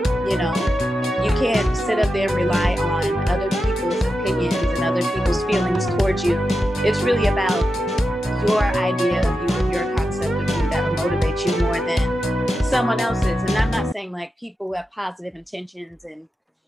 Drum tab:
HH |x-x-x-x-x-x-x-x-|x-x-x-x-x-x-x-x-|x-x-x-x-x-x-----|x-x-x-x-x-x-x-x-|
SD |----o-------o---|----o-------o--o|----o-------o---|----o-------o--o|
T2 |----------------|----------------|--------------o-|----------------|
FT |----------------|----------------|---------------o|----------------|
BD |o----o----o--o--|o----o----o--o--|o----o----o-----|o----o----o--o--|

HH |x-x-x-x-x-x-x-x-|x-x-x-x-x-x-x-x-|x-x-x-x-x-x-x-x-|
SD |----o-------o-o-|----o-------o---|----o-------o---|
T2 |----------------|----------------|----------------|
FT |----------------|----------------|----------------|
BD |o----o----o--o--|o----o----o--o--|o----o----o--o--|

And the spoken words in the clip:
you know you can't sit up there and rely on other people's opinions and other people's feelings towards you it's really about your idea of you and your concept of you that'll motivate you more than someone else's. And I'm not saying like people who have positive intentions and